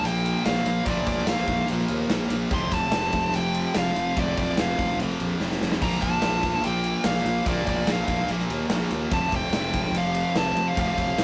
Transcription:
0.00 0.33 A#1 medium
0.00 0.83 A#2 loud
0.00 0.86 F3 medium
0.00 0.86 A#3 loud
0.05 0.85 A#2 medium
0.05 0.89 F3 medium
0.05 0.45 G5 loud
0.05 ride loud
0.09 0.87 A#3 medium
0.26 ride medium
0.45 0.60 A#1 medium
0.45 0.87 F5 medium
0.45 snare loud
0.45 ride loud
0.66 0.81 A#1 medium
0.66 ride medium
0.85 1.01 A#1 loud
0.85 1.68 A#2 loud
0.85 1.71 F3 medium
0.85 1.07 D5 medium
0.85 kick loud
0.85 ride loud
0.90 1.69 A#3 loud
1.07 1.22 A#1 medium
1.07 1.28 D5 medium
1.07 kick medium
1.07 ride medium
1.27 1.42 A#1 medium
1.27 1.66 F5 medium
1.27 snare loud
1.27 ride loud
1.47 1.63 A#1 medium
1.47 kick medium
1.47 ride medium
1.68 1.84 A#1 loud
1.68 2.50 A#2 medium
1.68 2.54 F3 medium
1.68 ride loud
1.73 2.52 A#3 medium
1.79 snare soft
1.88 2.04 D#2 medium
1.88 ride medium
2.10 2.25 A#1 loud
2.10 snare loud
2.10 ride loud
2.30 2.45 A#1 medium
2.30 ride medium
2.50 2.66 F1 medium
2.50 3.32 F2 medium
2.50 3.33 C3 loud
2.50 kick loud
2.50 ride loud
2.54 3.36 F3 loud
2.54 2.73 C6 loud
2.72 2.86 F1 loud
2.72 3.36 A5 loud
2.72 kick medium
2.72 ride medium
2.92 3.21 F1 loud
2.92 snare loud
2.92 ride loud
3.13 kick medium
3.13 ride medium
3.32 3.64 F1 medium
3.32 4.14 F2 medium
3.32 4.15 C3 medium
3.32 3.77 G5 loud
3.32 ride loud
3.37 4.19 F3 medium
3.55 ride medium
3.75 3.91 F1 medium
3.75 4.19 F5 medium
3.75 snare loud
3.75 ride loud
3.96 4.12 F1 medium
3.96 ride medium
4.16 4.32 F1 loud
4.16 4.97 F2 medium
4.16 4.99 C3 loud
4.16 5.02 F3 loud
4.16 4.37 D5 medium
4.16 kick loud
4.16 ride loud
4.37 4.52 F1 medium
4.37 4.59 D5 medium
4.37 kick medium
4.37 ride medium
4.57 4.74 F1 medium
4.57 4.97 F5 medium
4.57 snare loud
4.57 ride loud
4.78 4.93 F1 medium
4.78 kick medium
4.78 ride medium
4.98 5.14 F1 medium
4.98 5.80 F2 medium
4.98 5.80 C3 medium
4.98 5.81 F3 medium
4.98 ride medium
5.10 snare soft
5.20 5.34 A#1 medium
5.20 ride medium
5.40 5.55 F1 medium
5.40 snare medium
5.51 snare medium
5.61 5.76 F1 medium
5.61 snare medium
5.72 snare medium
5.80 5.97 A#1 medium
5.80 6.63 A#2 medium
5.80 6.65 F3 medium
5.80 6.66 A#3 loud
5.80 6.02 A#5 loud
5.80 kick loud
5.80 crash loud
6.02 6.17 A#1 medium
6.02 6.66 A5 loud
6.02 kick medium
6.02 ride medium
6.22 6.52 A#1 medium
6.22 snare loud
6.22 ride loud
6.43 kick medium
6.43 ride medium
6.63 6.93 A#1 medium
6.63 7.44 A#2 medium
6.63 7.46 F3 medium
6.63 7.47 A#3 medium
6.63 7.05 G5 loud
6.63 ride loud
6.84 ride medium
7.04 7.19 A#1 medium
7.04 7.44 F5 medium
7.04 snare loud
7.04 ride loud
7.24 7.40 A#1 medium
7.24 ride medium
7.45 7.61 A#1 medium
7.45 8.27 A#2 medium
7.45 8.31 F3 loud
7.45 kick loud
7.45 ride loud
7.49 8.29 A#3 loud
7.49 7.68 D5 medium
7.67 7.82 A#1 medium
7.67 7.90 D5 medium
7.67 kick medium
7.67 ride medium
7.86 8.02 A#1 loud
7.86 snare loud
7.86 ride loud
7.92 8.28 F5 medium
8.08 8.23 A#1 loud
8.08 kick medium
8.08 ride medium
8.28 8.44 A#1 medium
8.28 9.11 A#2 medium
8.28 9.14 F3 medium
8.28 ride loud
8.32 9.12 A#3 medium
8.40 snare soft
8.49 8.64 D#2 loud
8.49 ride medium
8.70 8.85 A#1 medium
8.70 snare loud
8.70 ride loud
8.91 9.06 D#2 medium
8.91 ride medium
9.11 9.27 F1 medium
9.11 9.93 F2 medium
9.11 9.94 C3 loud
9.11 9.97 F3 loud
9.11 9.34 A5 loud
9.11 kick loud
9.11 ride loud
9.32 9.47 F1 loud
9.32 9.98 G5 loud
9.32 kick medium
9.32 ride medium
9.52 9.82 F1 medium
9.52 snare loud
9.52 ride loud
9.73 kick medium
9.73 ride medium
9.92 10.23 F1 medium
9.92 10.76 F2 medium
9.92 ride loud
9.96 10.77 C3 medium
9.96 10.80 F3 medium
9.96 10.38 F5 medium
10.05 snare soft
10.15 ride medium
10.36 10.51 F1 medium
10.36 10.68 A5 loud
10.36 snare loud
10.36 ride loud
10.55 10.70 F1 medium
10.55 ride medium
10.68 10.78 F5 medium
10.76 10.92 F1 medium
10.76 11.23 F2 medium
10.76 11.23 C3 medium
10.76 11.23 F3 medium
10.76 11.23 F5 medium
10.76 kick loud
10.76 ride loud
10.98 11.13 F1 loud
10.98 kick medium
10.98 ride medium
11.19 11.23 F1 medium
11.19 snare loud
11.19 ride loud

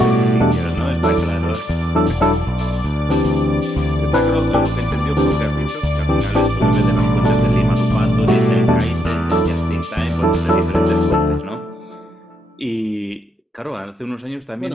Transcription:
0.00 0.35 A2 medium
0.00 0.36 B2 loud
0.00 0.37 G3 medium
0.00 0.37 A3 medium
0.00 0.37 F#4 loud
0.00 2.83 D5 medium
0.00 2.83 D6 medium
0.00 shaker loud
0.14 shaker medium
0.25 shaker soft
0.40 0.74 E2 medium
0.40 0.50 B2 loud
0.40 0.50 G3 medium
0.40 0.50 A3 medium
0.40 0.50 D4 loud
0.51 shaker medium
0.67 shaker medium
0.77 1.13 E2 loud
0.77 shaker soft
1.03 1.16 F#3 medium
1.03 1.16 D4 medium
1.03 1.16 E4 medium
1.03 1.16 A4 loud
1.03 shaker loud
1.17 1.51 E2 loud
1.17 shaker medium
1.29 shaker soft
1.54 shaker loud
1.69 2.08 E2 medium
1.69 shaker medium
1.81 shaker soft
1.95 2.05 F#3 medium
1.95 2.05 D4 medium
1.95 2.05 E4 medium
1.95 2.06 A4 medium
2.07 2.42 E1 medium
2.07 shaker loud
2.21 2.31 F#3 loud
2.21 2.31 D4 loud
2.21 2.31 E4 medium
2.21 2.31 A4 loud
2.21 shaker medium
2.33 shaker soft
2.47 2.80 B1 medium
2.59 shaker medium
2.72 shaker soft
2.84 3.20 D2 medium
2.84 11.13 D5 medium
2.84 11.13 D6 medium
2.84 shaker soft
3.09 4.10 E3 medium
3.09 4.11 C4 medium
3.09 4.11 D4 medium
3.09 4.12 G4 medium
3.09 shaker loud
3.25 3.58 D2 loud
3.25 shaker medium
3.36 shaker soft
3.62 shaker medium
3.76 4.14 D2 medium
3.76 shaker soft
3.87 shaker soft
4.13 4.49 A1 medium
4.13 4.50 E3 loud
4.13 4.50 C4 medium
4.13 4.51 D4 medium
4.13 4.51 B4 loud
4.13 shaker loud
4.28 shaker soft
4.39 shaker soft
4.53 4.87 A1 medium
4.53 4.64 E3 loud
4.53 4.64 C4 medium
4.53 4.64 D4 medium
4.53 4.64 G4 loud
4.65 shaker loud
4.80 shaker soft
4.91 5.27 D2 loud
4.91 shaker soft
5.17 5.30 E3 medium
5.17 5.30 C4 medium
5.17 5.30 D4 medium
5.17 5.30 G4 medium
5.17 shaker medium
5.31 5.65 D2 loud
5.31 shaker medium
5.43 shaker soft
5.68 shaker medium
5.83 6.20 D2 loud
5.83 shaker medium
5.94 shaker soft
6.09 6.19 E3 medium
6.09 6.19 C4 medium
6.09 6.19 D4 medium
6.09 6.19 G4 medium
6.20 6.56 A1 medium
6.20 shaker medium
6.34 6.45 E3 loud
6.34 6.45 C4 medium
6.34 6.45 D4 medium
6.34 6.45 G4 loud
6.34 shaker soft
6.46 shaker soft
6.60 6.94 A1 medium
6.60 7.21 B2 medium
6.60 7.21 G3 medium
6.60 7.21 A3 medium
6.60 7.22 D4 loud
6.73 shaker medium
6.86 shaker medium
6.98 7.34 A1 loud
6.98 shaker soft
7.23 8.24 B2 medium
7.23 8.24 G3 medium
7.23 8.25 A3 medium
7.23 8.25 D4 loud
7.23 shaker medium
7.38 7.72 A1 loud
7.38 shaker medium
7.50 shaker soft
7.76 shaker medium
7.90 8.29 A1 medium
7.90 shaker medium
8.02 shaker soft
8.27 8.63 A2 medium
8.27 8.64 B2 loud
8.27 8.64 G3 loud
8.27 8.64 A3 medium
8.27 8.65 F#4 loud
8.27 shaker medium
8.41 shaker medium
8.53 shaker soft
8.67 9.01 E2 medium
8.67 8.77 B2 loud
8.67 8.78 G3 medium
8.67 8.78 A3 medium
8.67 8.78 D4 loud
8.80 shaker medium
8.94 shaker medium
9.05 9.40 E2 loud
9.05 shaker soft
9.30 9.43 F#3 medium
9.30 9.44 D4 medium
9.30 9.44 E4 medium
9.30 9.44 A4 loud
9.30 shaker medium
9.45 9.79 E2 loud
9.45 shaker soft
9.57 shaker soft
9.83 shaker medium
9.97 10.30 E2 loud
9.97 shaker soft
10.08 shaker soft
10.22 10.33 F#3 medium
10.22 10.33 D4 medium
10.22 10.33 E4 medium
10.22 10.33 A4 medium
10.33 10.70 E2 loud
10.33 shaker loud
10.48 10.58 F#3 loud
10.48 10.59 D4 medium
10.48 10.59 E4 medium
10.48 10.59 A4 loud
10.48 shaker soft
10.60 shaker soft
10.74 11.08 E2 loud
10.74 11.10 F#3 medium
10.74 11.10 D4 medium
10.74 11.11 E4 medium
10.74 11.11 A4 loud
10.86 shaker medium
11.01 shaker soft
11.10 11.36 D2 medium
11.10 11.31 F3 medium
11.10 11.31 A3 medium
11.10 11.32 D4 medium
11.10 11.33 A4 medium

